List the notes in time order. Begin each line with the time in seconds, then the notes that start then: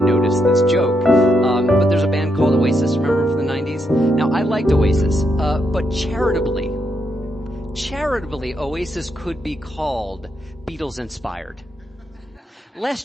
Already playing: G2 G3 B3 D4 F#4 A4
0.45 B4
1.06 G3 B3 D4 F#4 E5
1.69 G2 D5
2.38 D#3 A#3 C4 G4
3.08 A#4
3.89 D#3 A#3 C4 G4
4.65 G1 D2 G4
6.19 G4 A4
6.24 B4